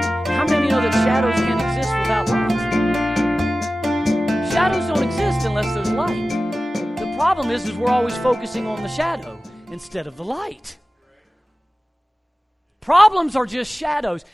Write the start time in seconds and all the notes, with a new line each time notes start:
Already playing: F2 F4 A#4
0.02 muted nylon-string guitar stroke, high conga, maracas
0.25 A3 D4 F4 C5, high conga, maracas
0.47 F2 F3 A3 D4 F4 D5, high conga, claves, maracas
0.70 A3 F4, high conga, maracas
0.92 C3 E3 A3 C4 F4, maracas
1.15 A3 C4 E4 F4, high conga, claves, maracas
1.37 C3 E3 A3 C4 E4 F4, high conga, maracas
1.59 C2 A3 C4 F4, high conga, maracas
1.81 A4, muted nylon-string guitar stroke, high conga, maracas
2.04 A3 C4 F4 A4, high conga, claves, maracas
2.27 A#1 C3 A3 C4 F4 G4, high conga, maracas
2.49 F4, high conga, maracas
2.71 F3 A3 D4 F4, claves, maracas
2.93 A3 D4 F4, high conga, maracas
3.16 F3 A3 D4 F4, high conga, claves, maracas
3.38 F2 A3 D4 F4, high conga, maracas
3.61 muted nylon-string guitar stroke, high conga, maracas
3.82 A3 D4 F4, high conga, maracas
4.05 F2 F3 A3 D4 F4, high conga, claves, maracas
4.28 A3, high conga, maracas
4.50 F2 C3 E3 A3 C4 F4, high conga, maracas
4.72 A3 C4 F4, high conga, claves, maracas
4.95 C3 E3 A3 C4 E4 F4, high conga, maracas
5.17 C2 A3 C4 F4, high conga, maracas
5.40 muted nylon-string guitar stroke, high conga, maracas
5.62 A3 C4 F4 A4, high conga, claves, maracas
5.84 A#1 C3 A3 C4 F4, high conga, maracas
6.07 F4, high conga, maracas
6.30 F3 A3 D4 F4, claves, maracas
6.52 A3 D4 F4, high conga, maracas
6.75 F3 A3 D4 F4, high conga, claves, maracas
6.97 F2 A3 D4 F4, high conga, maracas
7.20 muted nylon-string guitar stroke, high conga, maracas
7.42 A3 D4 F4, high conga, maracas
7.64 F2 F3 A3 D4 F4, high conga, claves, maracas
7.87 A3, high conga, maracas
8.09 C3 E3 A3 C4 F4, high conga, maracas
8.32 A3 C4 F4, high conga, claves, maracas
8.54 C3 E3 A3 C4 E4 F4, high conga, maracas
8.77 C2 A3 C4 F4, high conga, maracas
8.99 muted nylon-string guitar stroke, high conga, maracas
9.22 A3 C4 F4 A4, high conga, claves, maracas
9.44 A#1 C3 A3 C4 F4, high conga, maracas
9.67 F4, high conga, maracas
9.90 F3 A3 D4 F4, high conga, claves, maracas
10.12 A3 D4 F4, high conga, maracas
10.34 F3 A3 D4 F4, high conga, claves, maracas
10.57 F2 A3 D4 F4, high conga, maracas
10.80 muted nylon-string guitar stroke, high conga, maracas
11.02 A3 D4 F4, high conga, maracas
11.24 A#1 F3 A3 D4 F4, high conga, claves, maracas
11.47 A3, high conga, maracas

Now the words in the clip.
And how many of you know that shadows can't exist without light? Amen. Shadows don't exist unless there's light. The problem is, is we're always focusing on the shadow instead of the light. Problems are just shadows.